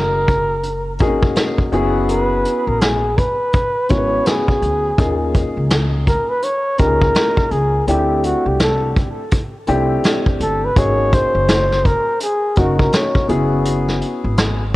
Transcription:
Already playing: upright bass F#1, upright piano A#3 C#4 D#4 F#4 G#4, flugelhorn A#4
0.28 kick, closed hi-hat
0.63 closed hi-hat
0.99 upright bass G#1, upright piano A#3 C4 D#4 F#4 G#4, kick, closed hi-hat
1.07 upright piano C#4
1.23 kick
1.36 snare, closed hi-hat
1.58 kick
1.72 upright bass F#1, upright piano B3 C#4 E4 F#4 G#4, closed hi-hat
2.08 flugelhorn B4, closed hi-hat
2.45 closed hi-hat
2.67 upright bass A#1, flugelhorn A#4
2.81 flugelhorn G#4, snare, closed hi-hat
3.18 flugelhorn B4, kick, closed hi-hat
3.53 kick, closed hi-hat
3.89 upright bass G#1, upright piano B3 C#4 E4 F#4 A#4, flugelhorn C#5, kick, closed hi-hat
3.97 upright piano B4
4.26 flugelhorn G#4, snare, closed hi-hat
4.48 kick
4.62 upright bass D2, closed hi-hat
4.98 upright bass D#2, upright piano A#3 C#4 D#4 F4 G#4, kick, closed hi-hat
5.34 kick, closed hi-hat
5.57 upright bass C#2
5.70 snare, closed hi-hat
6.07 flugelhorn A#4, kick, closed hi-hat
6.30 flugelhorn B4
6.42 flugelhorn C#5, closed hi-hat
6.78 upright bass C#2, upright piano A#3 C#4 D#4 F4 G4, flugelhorn A#4, kick, closed hi-hat
6.87 upright piano G#4
7.02 kick
7.15 snare, closed hi-hat
7.37 kick
7.51 upright bass C#2, flugelhorn G#4, closed hi-hat
7.87 upright bass D2, upright piano A3 C4 D4 E4 G4, flugelhorn G4, closed hi-hat
8.24 flugelhorn F#4, closed hi-hat
8.46 upright bass C2, flugelhorn G4
8.59 flugelhorn A4, snare, closed hi-hat
8.96 kick, closed hi-hat
9.31 kick, closed hi-hat
9.67 upright bass C2, upright piano A3 C4 D4 E4 G4, closed hi-hat
10.04 snare, closed hi-hat
10.26 kick
10.40 upright bass G1, flugelhorn A4, closed hi-hat
10.65 flugelhorn B4
10.76 upright bass G#1, upright piano A#3 C#4 D#4 F#4 G#4, flugelhorn C#5, kick, closed hi-hat
11.12 flugelhorn C5, kick, closed hi-hat
11.35 upright bass F#1
11.48 snare, closed hi-hat
11.72 snare
11.85 flugelhorn A#4, kick, closed hi-hat
12.20 flugelhorn G#4, closed hi-hat
12.56 upright bass F#1, upright piano A#3 C#4 D#4 F#4 A#4, flugelhorn F#4, kick, closed hi-hat
12.80 flugelhorn A#4, kick
12.93 flugelhorn C#5, snare, closed hi-hat
13.15 kick
13.28 upright bass F#1, upright piano B3 C#4 E4 F#4 G#4, closed hi-hat
13.65 closed hi-hat
13.88 snare
14.01 closed hi-hat
14.24 upright bass G#1
14.37 snare, closed hi-hat

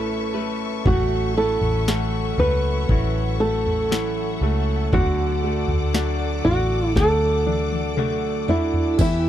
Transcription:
Already playing: fingered electric bass A1, grand piano A3, clean electric guitar A3 C#4 E4 B4, nylon-string guitar E4, string section B4 E5 A5 C#6
0.34 grand piano A3, clean electric guitar C#4 E4 B4
0.86 fingered electric bass A1, clean electric guitar A2 E3 F#3 A3 C#4 F#4, grand piano A3, nylon-string guitar F#4, string section A4 F#5, kick, floor tom
1.37 clean electric guitar F#3 A3 C#4 F#4, grand piano E4, nylon-string guitar A4
1.61 fingered electric bass A1, floor tom
1.88 clean electric guitar A2 E3 F#3 A3 C#4 F#4, grand piano A3, snare
2.38 fingered electric bass C#2, clean electric guitar F#3 A3 C#4 F#4, nylon-string guitar B4, floor tom
2.89 fingered electric bass A1, clean electric guitar F#3 A3 C#4 F#4, grand piano E4, kick, floor tom
3.40 grand piano A3, nylon-string guitar A4
3.66 floor tom
3.91 clean electric guitar A2 E3 F#3 A3 C#4 F#4, grand piano E4, snare
4.41 fingered electric bass C#2, clean electric guitar F#3 A3 C#4 F#4, grand piano A3
4.93 fingered electric bass D2, clean electric guitar D3 F#3 A3 D4 F#4, grand piano D3, nylon-string guitar F#4, string section D5 D6, kick, floor tom
5.43 grand piano A3, clean electric guitar A3 D4 F#4
5.68 fingered electric bass D2, floor tom
5.94 clean electric guitar D3 F#3 A3 D4 F#4, grand piano D4, snare
6.45 fingered electric bass A1, clean electric guitar A3 D4 F#4, nylon-string guitar F#4, floor tom
6.96 fingered electric bass D2, clean electric guitar F#3 A3 D4 F#4, grand piano A3, nylon-string guitar A4, kick, snare
7.47 grand piano D4, high tom
7.72 high tom
7.97 clean electric guitar D3 F#3 A3 D4 F#4, grand piano A3, mid tom
8.01 nylon-string guitar G4
8.48 clean electric guitar A3 D4 F#4, grand piano D4, nylon-string guitar E4, floor tom
8.74 floor tom
8.98 fingered electric bass E2, grand piano E3, clean electric guitar E3 B3 E4 G4, nylon-string guitar E4, string section B4 E5 G5 E6, kick, floor tom, crash, tambourine

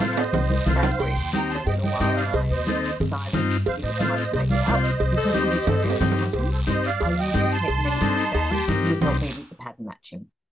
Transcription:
Already playing: upright bass A2
0.00 transistor combo organ C4 F4 A4, accordion C5 F5, cowbell, high conga, short guiro
0.16 accordion C5 D#5, high timbale, short guiro
0.33 upright bass C2, cowbell, low conga, low timbale, long guiro
0.50 high conga
0.66 upright bass C2, transistor combo organ C4 F4 A4, accordion C5 F5, cowbell, high conga, low conga, short guiro
0.83 low timbale, short guiro
0.99 upright bass C2, accordion G5 C6, cowbell, long guiro
1.16 upright bass D#2
1.33 transistor combo organ C4 D#4 G4, accordion G5 A#5, cowbell, high conga, short guiro
1.49 accordion A5 C6, short guiro
1.66 upright bass G2, accordion D#5 G5, cowbell, long guiro
1.83 accordion D#5 G5, high conga
2.00 upright bass G2, transistor combo organ C4 D#4 G4, accordion D#5 G5, cowbell, high conga, short guiro
2.16 accordion D5 F5, short guiro
2.33 upright bass C2, accordion C5 D#5, cowbell, long guiro
2.50 upright bass D#2, accordion C5 D#5
2.67 transistor combo organ C4 D#4 A4, cowbell, high conga, short guiro
2.84 short guiro
3.00 upright bass G2, cowbell, low conga, long guiro
3.33 upright bass G2, transistor combo organ C4 D#4 F4, cowbell, high conga, low conga, short guiro
3.50 short guiro
3.66 upright bass F2, accordion C5 F5, cowbell, long guiro
3.83 upright bass A2, accordion C5 D#5
3.99 transistor combo organ C4 F4 A4, accordion C5 F5, cowbell, high conga, short guiro
4.16 accordion C5 D#5, short guiro
4.33 upright bass C2, accordion C5 D#5, cowbell, long guiro
4.50 accordion D5 F5, high conga
4.67 upright bass C2, transistor combo organ C4 F4 C5, cowbell, high conga, short guiro
4.83 accordion C5 D#5, short guiro
5.00 upright bass C2, cowbell, long guiro
5.17 tenor saxophone A4
5.34 transistor combo organ C4 D#4 G4, tenor saxophone G4, cowbell, high conga, short guiro
5.51 tenor saxophone G4, short guiro
5.67 upright bass G2, tenor saxophone A4, cowbell, low conga, high timbale, long guiro
5.84 tenor saxophone G4, high conga
5.90 high timbale
6.00 upright bass G2, transistor combo organ C4 D#4 G4, cowbell, high conga, low conga, low timbale, short guiro
6.12 low timbale
6.17 short guiro
6.23 low timbale
6.33 upright bass C2, accordion G4 C5, cowbell, long guiro
6.52 accordion A4 C5
6.67 upright bass G2, transistor combo organ C4 D#4 G4, accordion C5 D#5, cowbell, high conga, short guiro
6.84 accordion D5 F5, short guiro
7.01 upright bass D#2, cowbell, long guiro
7.19 accordion D#5 G5
7.34 upright bass G2, transistor combo organ C4 D#4 G4, accordion D#5 G5, cowbell, high conga, short guiro
7.51 accordion A5 C6, short guiro
7.68 upright bass C2, cowbell, long guiro
7.85 tenor saxophone D4
8.01 upright bass G2, transistor combo organ C4 D#4 A4, cowbell, high conga, short guiro
8.17 tenor saxophone D#4, short guiro
8.34 upright bass D#2, tenor saxophone D#4, cowbell, long guiro
8.51 tenor saxophone G4, high conga
8.68 upright bass G2, transistor combo organ C4 D#4 A#4, cowbell, high conga, low conga, short guiro
8.85 short guiro
9.01 upright bass C2, transistor combo organ C4 D#4 G4, tenor saxophone G4, accordion C6, low conga, low timbale, long guiro

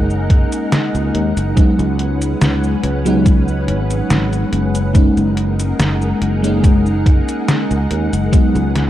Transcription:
Already playing: fretless electric bass F#1, fm electric piano G#3 A#3 C#4 D#4, string machine D#4 G#4 A#4 F#5
0.10 cabasa
0.30 kick, closed hi-hat
0.52 closed hi-hat, cabasa
0.72 snare, closed hi-hat, cabasa
0.95 fretless electric bass C#2, closed hi-hat, cabasa
1.14 fretless electric bass D#2, closed hi-hat
1.37 fretless electric bass F#1, closed hi-hat, cabasa
1.55 fm electric piano F#3 G#3 B3 D#4, string machine C#4 B4, kick, closed hi-hat, cabasa
1.79 fretless electric bass C#2, closed hi-hat, cabasa
1.99 closed hi-hat
2.22 closed hi-hat, cabasa
2.41 fretless electric bass C#2, snare, closed hi-hat, cabasa
2.64 cabasa
2.83 fretless electric bass C#2, closed hi-hat
3.05 fm electric piano F#3 G#3 B3 D#4, closed hi-hat, cabasa
3.26 kick, closed hi-hat, cabasa
3.48 cabasa
3.68 fretless electric bass G#1, closed hi-hat
3.91 closed hi-hat, cabasa
4.10 fretless electric bass G#1, snare, closed hi-hat, cabasa
4.33 closed hi-hat, cabasa
4.53 fretless electric bass F#1, closed hi-hat
4.75 closed hi-hat, cabasa
4.93 fm electric piano G#3 A#3 C#4 D#4, string machine D#4 G#4 A#4 F#5, kick, closed hi-hat, cabasa
5.17 fretless electric bass F#1, closed hi-hat, cabasa
5.37 closed hi-hat
5.60 closed hi-hat, cabasa
5.79 fretless electric bass F#1, snare, closed hi-hat, cabasa
6.02 cabasa
6.21 fretless electric bass F#1, closed hi-hat
6.42 fm electric piano G#3 A#3 C#4 D#4, closed hi-hat, cabasa
6.64 kick, closed hi-hat, cabasa
6.86 cabasa
7.06 kick, closed hi-hat
7.29 closed hi-hat, cabasa
7.48 snare, closed hi-hat, cabasa
7.71 fretless electric bass C#2, closed hi-hat, cabasa
7.91 fretless electric bass D#2, closed hi-hat
8.13 fretless electric bass F#1, closed hi-hat, cabasa
8.31 fm electric piano F#3 G#3 B3 D#4, string machine C#4 G#4 B4, kick, closed hi-hat, cabasa
8.55 fretless electric bass C#2, closed hi-hat, cabasa
8.76 snare, closed hi-hat

